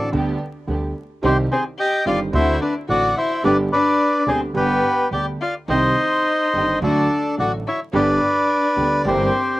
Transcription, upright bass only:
0.13 0.36 D2 loud
0.68 0.91 D2 medium
1.23 1.46 C2 loud
2.05 2.29 G1 medium
2.33 2.57 D2 loud
2.88 3.12 A1 medium
3.44 3.67 G1 loud
4.27 4.51 D2 medium
4.55 4.79 G1 loud
5.12 5.36 D2 medium
5.68 5.92 C2 loud
6.54 6.78 G1 medium
6.82 7.06 D2 loud
7.39 7.62 A1 medium
7.93 8.17 G1 loud
8.76 9.00 D2 medium
9.04 9.28 G1 loud

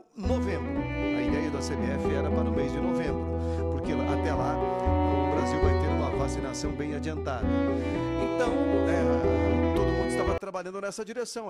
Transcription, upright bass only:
0.24 0.72 E2 medium
0.77 1.00 B1 medium
1.27 2.01 E2 medium
2.05 2.52 E2 medium
2.56 2.79 B1 medium
3.07 3.80 E2 medium
3.84 4.31 E2 medium
4.35 4.58 B1 medium
4.85 5.58 E2 medium
5.62 6.09 E2 medium
6.13 6.37 B1 medium
6.64 7.38 E2 medium
7.42 7.90 E2 medium
7.94 8.17 B1 medium
8.46 9.19 E2 medium
9.23 9.71 E2 medium
9.75 9.98 B1 medium
10.26 10.38 E2 medium

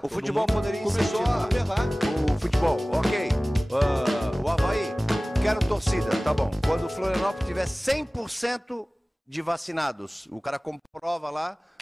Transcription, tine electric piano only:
0.48 0.86 A3 medium
0.48 0.87 F#4 medium
0.48 0.87 G#4 medium
0.48 0.87 E5 medium
0.99 1.06 G#3 medium
0.99 1.55 F#4 medium
0.99 1.56 G#4 medium
0.99 1.56 E5 medium
1.05 1.58 A3 medium
1.77 2.32 A3 medium
1.77 2.32 F#4 medium
1.77 2.33 G#4 medium
1.77 2.33 B4 medium
2.53 2.92 B3 medium
2.53 2.92 F#4 medium
2.53 2.92 A4 medium
2.53 2.92 D5 medium
3.04 3.60 B3 medium
3.04 3.60 F#4 medium
3.04 3.60 A4 medium
3.04 3.61 D5 medium
3.81 4.37 B3 medium
3.81 4.37 F#4 medium
3.81 4.38 A4 medium
3.81 4.38 D5 medium
4.58 4.96 B3 medium
4.58 4.97 G#4 medium
4.58 4.97 A4 medium
4.58 4.97 C#5 medium
5.09 5.65 B3 medium
5.09 5.65 G#4 medium
5.09 5.65 A4 medium
5.09 5.66 C#5 medium
5.86 6.42 B3 medium
5.86 6.43 G#4 medium
5.86 6.43 A4 medium
5.86 6.43 C#5 medium
6.63 7.02 B3 medium
6.63 7.02 G#4 medium
6.63 7.02 A4 medium
6.63 7.02 E5 medium
7.15 7.71 B3 medium
7.15 7.71 G#4 medium
7.15 7.71 A4 medium
7.15 7.71 C#5 medium
7.92 8.48 B3 medium
7.92 8.48 G#4 medium
7.92 8.48 A4 medium
7.92 7.99 C5 medium
7.99 8.51 C#5 medium

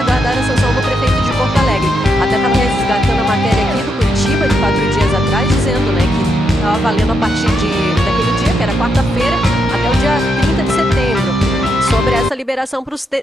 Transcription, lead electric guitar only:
0.07 0.33 G#5 loud
0.35 0.85 G#5 loud
0.84 1.06 D#5 medium
1.08 1.31 D#5 medium
1.32 1.55 D5 medium
1.55 2.02 C5 medium
2.05 3.74 G4 medium
4.26 4.52 G5 medium
4.50 5.02 A#4 medium
5.01 5.47 D5 medium
7.22 7.48 F#5 loud
7.46 7.97 D5 medium
7.97 8.43 C#5 medium
9.21 9.46 C#5 medium
9.43 9.95 A#4 medium
9.93 10.40 G5 loud
10.70 10.90 E5 medium
10.91 11.17 G5 loud
11.15 11.67 D5 medium
11.63 11.91 E5 medium
11.87 12.30 C5 medium

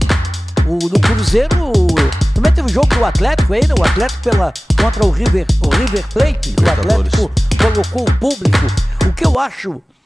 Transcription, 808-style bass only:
0.02 0.54 F2 medium
0.95 1.25 G2 loud
1.27 1.72 D1 medium
1.74 2.14 D2 loud
2.12 2.20 G2 medium
2.21 2.33 G1 loud
2.36 2.43 D1 loud
2.45 2.78 C2 medium
2.83 3.12 G1 loud
3.15 3.59 G1 medium
3.62 3.78 C2 medium
3.77 4.10 G1 medium
4.09 4.42 C#2 medium
4.70 5.00 G#1 medium
5.03 5.47 G#1 medium
5.49 6.17 G#1 loud
6.20 6.53 F1 loud
6.58 6.87 F2 medium
6.90 7.34 C2 medium
7.37 7.53 F1 medium
7.51 8.04 F2 medium
8.45 8.75 G2 loud
8.77 9.22 D1 medium
9.24 9.35 D2 loud

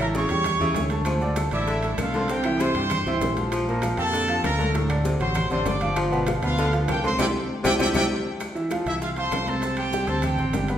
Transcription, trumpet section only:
0.00 0.07 A#4 medium
0.00 0.07 A#5 medium
0.16 0.88 C#5 loud
0.16 0.88 C#6 medium
1.52 1.96 E4 medium
1.52 1.96 E5 medium
1.98 2.29 F4 medium
1.98 2.30 F5 medium
2.29 2.60 G4 loud
2.29 2.61 G5 medium
2.58 3.36 C5 loud
2.58 3.37 C6 medium
3.98 4.41 A4 loud
3.98 4.41 A5 medium
4.43 4.72 A#4 loud
4.43 4.72 A#5 medium
5.20 5.49 C5 medium
5.20 5.49 C6 medium
5.50 5.65 C5 medium
5.50 5.65 C6 medium
5.65 5.96 D5 medium
5.65 5.97 D6 medium
6.43 6.71 F4 loud
6.43 6.71 F5 medium
6.90 7.03 G4 medium
6.90 7.03 G5 medium
7.04 7.18 C5 loud
7.04 7.18 C6 medium
7.19 7.26 D5 medium
7.19 7.26 E5 loud
7.19 7.26 G5 loud
7.65 7.72 D5 loud
7.65 7.72 E5 loud
7.65 7.72 G5 loud
7.80 7.87 D5 loud
7.80 7.87 E5 medium
7.80 7.87 G5 loud
7.95 8.03 D5 loud
7.95 8.03 E5 medium
7.95 8.03 G5 loud
8.86 8.93 E4 medium
8.86 8.94 E5 medium
9.01 9.08 F4 medium
9.01 9.09 F5 medium
9.17 9.45 C5 loud
9.17 9.46 C6 medium
9.48 9.78 A4 medium
9.48 9.79 A5 medium
9.78 10.06 G4 loud
9.78 10.06 G5 medium
10.08 10.23 A4 medium
10.08 10.23 A5 medium
10.25 10.66 G4 medium
10.25 10.66 G5 medium

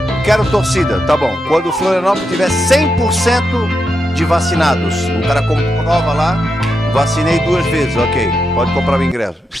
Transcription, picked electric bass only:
0.00 1.08 C2 loud
2.50 3.83 F2 medium
3.87 4.52 F2 medium
4.55 5.20 F2 medium
5.24 6.57 A1 medium
6.60 7.25 A1 medium
7.30 7.94 C2 medium
7.97 9.12 F1 medium

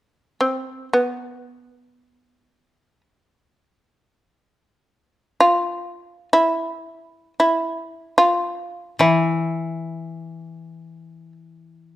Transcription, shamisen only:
0.00 0.38 E4 medium
0.41 0.88 C4 medium
0.93 3.01 B3 medium
5.40 6.29 F4 medium
6.33 7.33 E4 medium
7.40 8.15 E4 medium
8.18 8.96 F4 medium
9.01 10.13 E4 medium
10.13 10.27 D#4 medium
10.27 10.42 D4 medium
10.42 10.56 C#4 medium
10.56 11.32 C4 medium

